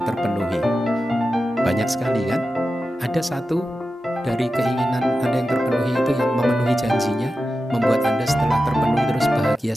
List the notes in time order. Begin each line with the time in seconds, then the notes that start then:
Already playing: C4 F4
0.17 F3 F5
0.40 F4 E5
0.52 C5
0.63 A#2 D4 G4 D5
0.86 A#3 E5
1.10 A#2 F5
1.21 A5
1.33 A#3 G5
1.57 C3 C4 F4 E5
1.81 C4 F5
2.05 C3 C4 G4 E5
2.30 C4 E5
2.43 F5
2.55 F3 C4 A4 E5
2.82 F4
3.07 F3 F5
3.32 F4
3.56 F3
3.80 F4
4.04 F3 E5
4.16 G5
4.29 F4 F5
4.41 D5
4.53 C3 E5
4.65 G5
4.77 F5 A5
5.01 G3 C4 E4 E5 G5
5.25 D5 F5
5.48 G3 C4 E4 E5
5.59 C5
5.71 B4 D5
5.95 G3 C4 E4 C5
6.07 D5
6.19 A4 C5
6.43 B2 B4 D5
6.66 D5 F5
6.90 G3 D4 F4 D5 G5
7.37 C3
7.70 F5
7.82 G3 C4 E4 C5 E5
8.04 E5 G5
8.27 D2 F5
8.39 A5
8.50 G5 B5
8.74 D3 A3 F4 A5
8.85 F5
8.97 E5 G5
9.20 D3 A3 F4 F5
9.32 D5
9.44 C5 E5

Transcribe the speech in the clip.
terpenuhi. Banyak sekali kan? Ada satu dari keinginan Anda yang terpenuhi itu yang memenuhi janjinya, membuat Anda setelah terpenuhi terus bahagia